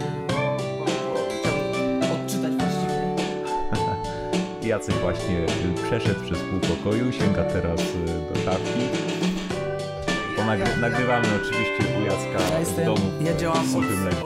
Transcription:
Already playing: B1 D4 F#4 A4
0.00 D3
0.29 C2 C3 E4 D5, kick, closed hi-hat
0.58 G4, closed hi-hat
0.86 G3 G4 C5 E5, snare, closed hi-hat
1.15 D4 C5, closed hi-hat
1.30 E4
1.44 B1 G2 G4 D5, kick, closed hi-hat
1.73 C4 D5, closed hi-hat
2.01 C2 G3 E4 E5, snare, closed hi-hat
2.31 C4, closed hi-hat
2.59 D2 D3 F#3 D4 F#4 A4 E5 F#5, kick, closed hi-hat
2.87 A4 D5, closed hi-hat
3.17 F#3, snare, closed hi-hat
3.45 F#4 A5, closed hi-hat
3.74 A1 A2 A4 A5, kick, closed hi-hat
4.04 D4, closed hi-hat
4.33 F#3 F#4, snare, closed hi-hat
4.62 D4, closed hi-hat
4.90 A1 A2 E4 F#4 A4 C#5 D5, kick, closed hi-hat
5.13 E4 C#5
5.19 G4, closed hi-hat
5.48 A1 A3, snare, closed hi-hat
5.76 E4 A4, closed hi-hat
6.05 B1 E3 G4 B4, kick, closed hi-hat
6.33 C#4 C#5, closed hi-hat
6.62 C#2 A3 E4, snare, closed hi-hat
6.91 C#4 C#5, closed hi-hat
7.19 D2 D3 F#3 D4 E4 F#4 A4 D5, kick, closed hi-hat
7.23 D5
7.46 F#4 A4, closed hi-hat
7.77 F#3, snare, closed hi-hat
8.07 F#4, closed hi-hat
8.35 A1 A2 A4, kick, snare
8.50 snare
8.64 D4, snare
8.78 snare
8.93 E3, snare
9.07 snare
9.21 F#3, snare
9.36 snare
9.49 G1 G2 F#4 G4 B4 D5, kick, closed hi-hat
9.70 G4
9.79 G4, closed hi-hat
10.08 B3 D5, snare, closed hi-hat
10.37 G4, closed hi-hat
10.65 D2 G2 G4 B4, kick, closed hi-hat
10.95 D4 D5, closed hi-hat
11.10 B4
11.23 B3 G4, snare, closed hi-hat
11.52 D4 C5, closed hi-hat
11.80 C2 C3 G3 D4 E4 G4 B4 D5, kick, closed hi-hat
12.01 C5
12.07 G4 E5, closed hi-hat
12.38 G3, snare, closed hi-hat
12.68 E4, closed hi-hat
12.96 G1 G2 G4, kick, closed hi-hat
13.25 D4, closed hi-hat
13.53 C3, snare, closed hi-hat
13.82 D3 E5, closed hi-hat
13.96 D5
14.11 E2 E3 E4 G4 B4 C5 E5, kick, closed hi-hat

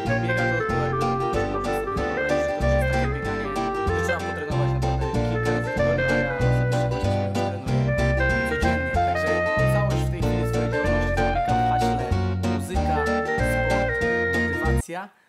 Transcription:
0.05 A#1 C#3 F3 A#3 F4 G4
0.09 C#5
0.29 C5
0.37 C#3 F3 A#3 F4 G4
0.60 A4
0.69 F1 C#3 F3 A#3 F4 G4
0.93 G4
1.01 C#3 F3 A#3 F4 G4
1.20 A#3 F4 G4
1.33 G1 D3 F3 B3 D4 G4 A4
1.54 G4
1.64 D3 F3 B3 D4 G4 A4
1.86 G4
1.96 D2 D3 F3 B3 D4 G4 A4
2.17 C5
2.29 D3 F3 B3 D4 G4 D5
2.48 B3 D4 G4
2.60 C2 C3 G3 A#3 E4 G4 D5
2.81 C5
2.93 C3 G3 A#3 E4 G4
3.04 G#4
3.12 A4
3.22 G1 C3 G3 A#3 E4 G4
3.45 G4
3.56 C3 G3 A#3 E4 G4
3.74 A#3 E4 G4
3.86 F2 F3 G3 C4 G4 A4
4.08 C5
4.19 F3 G3 C4 G4 A4
4.50 C2 F3 G3 C4 F4 G4 A4
4.82 F3 G3 C4 G4 A4
5.01 C4 G4 A4
5.13 A#1 D3 F3 A#3 D4 A4
5.34 A4
5.45 D3 F3 A#3 D4 A4
5.64 A#3 D4 A4 C5
5.76 F1 D3 F3 A#3 D4 A4 D5
5.98 C5
6.08 D3 F3 A#3 D4 A4
6.30 B4
6.39 B1 B2 F3 B3 D4 G4 B4
6.72 B2 F3 B3 D4 G4 B4
6.91 B3 D4 G4 B4
7.02 G2 B2 F3 B3 D4 G4 B4
7.35 B2 F3 B3 D4 G4 B4
7.66 C2 C3 G3 A#3 E4 G4
7.87 D5
7.97 C2 C3 G3 A#3 E4 G4
8.17 A#3 E4 G4 C5
8.29 D2 C3 G3 A#3 E4 G4
8.51 A#4
8.61 E2 C3 G3 A#3 E4 G4 C5
8.93 F2 F3 C4 D#4 A4 F5
9.15 D#5
9.26 F3 C4 D#4 A4
9.46 C4 D#4 A4
9.57 C2 F3 C4 D#4 A4
9.90 F3 C4 D#4 A4
10.20 A#1 D3 F3 A#3 D4 A4
10.42 A4
10.53 D3 F3 A#3 D4 A4
10.72 A#3 D4 A4 C5
10.84 F1 D3 F3 A#3 D4 A4 D5
11.17 D3 F3 A#3 D4 A4 G5
11.35 F5
11.48 A#1 F3 A#3 C#4 F#4 A#4 F#5
11.81 F3 A#3 C#4 F#4 A#4
11.99 C#4 F#4 A#4
12.10 F#2 F3 A#3 C#4 F#4 A#4
12.43 F3 A#3 C#4 F#4 A#4
12.74 D#2 D#3 G3 A#3 D4 G4
12.96 A4
13.06 D#3 G3 A#3 D4 G4
13.25 A#3 D4 G4 A#4
13.38 A#1 D#3 G3 A#3 D4 G4 C5
13.70 D#3 G3 A#3 D4 G4
13.89 A#4
14.01 F2 F3 A#3 D#4 F4 A#4
14.33 F3 A#3 D#4 F4 A#4
14.53 D#4 F4 A#4
14.64 C2 F3 A#3 D#4 F4 A#4

